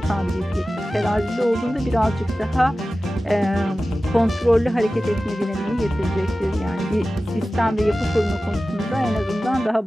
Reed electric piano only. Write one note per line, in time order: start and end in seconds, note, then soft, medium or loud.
0.16 0.56 C4 medium
0.16 0.56 F4 medium
0.16 0.56 A#4 medium
0.91 1.04 C4 medium
0.91 1.04 F4 medium
0.91 1.04 A#4 medium
1.78 2.03 C4 medium
1.78 2.04 F4 medium
1.78 2.04 A#4 medium
2.28 2.43 C4 medium
2.28 2.43 F4 medium
2.28 2.43 A#4 medium
2.53 2.80 C4 medium
2.53 2.81 F4 medium
2.53 2.81 A#4 medium
3.04 3.18 C4 medium
3.04 3.18 F4 medium
3.04 3.19 A#4 medium
3.28 3.43 C4 medium
3.28 3.43 F4 medium
3.28 3.43 A#4 loud
3.54 3.68 C4 medium
3.54 3.68 F4 medium
3.54 3.69 A#4 loud
3.78 3.99 C4 medium
3.78 3.99 F4 medium
3.78 3.99 A#4 medium
4.16 4.56 C4 medium
4.16 4.57 F4 medium
4.16 4.57 A#4 medium
4.91 5.04 C4 medium
4.91 5.04 F4 medium
4.91 5.05 A#4 medium
5.78 6.04 C4 medium
5.78 6.04 F4 medium
5.78 6.05 A#4 medium
6.29 6.43 C4 medium
6.29 6.44 F4 medium
6.29 6.44 A#4 loud
6.53 6.81 C4 medium
6.53 6.81 F4 medium
6.53 6.81 A#4 loud
7.02 7.17 C4 medium
7.02 7.18 F4 medium
7.02 7.18 A#4 medium
7.28 7.43 C4 medium
7.28 7.43 F4 loud
7.28 7.43 A#4 loud
7.53 7.68 C4 loud
7.53 7.68 F4 medium
7.53 7.69 A#4 loud
7.80 8.00 C4 medium
7.80 8.00 F4 medium
7.80 8.00 A#4 medium
8.17 8.57 C4 medium
8.17 8.57 F4 medium
8.17 8.57 A#4 medium
8.91 9.04 C4 medium
8.91 9.04 F4 medium
8.91 9.04 A#4 medium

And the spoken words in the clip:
kabiliyeti getirir. Terazide olduğunda birazcık daha e, kontrollü hareket etme dinamiğini getirecektir. Yani bir sistem ve yapı kurma konusunda en azından daha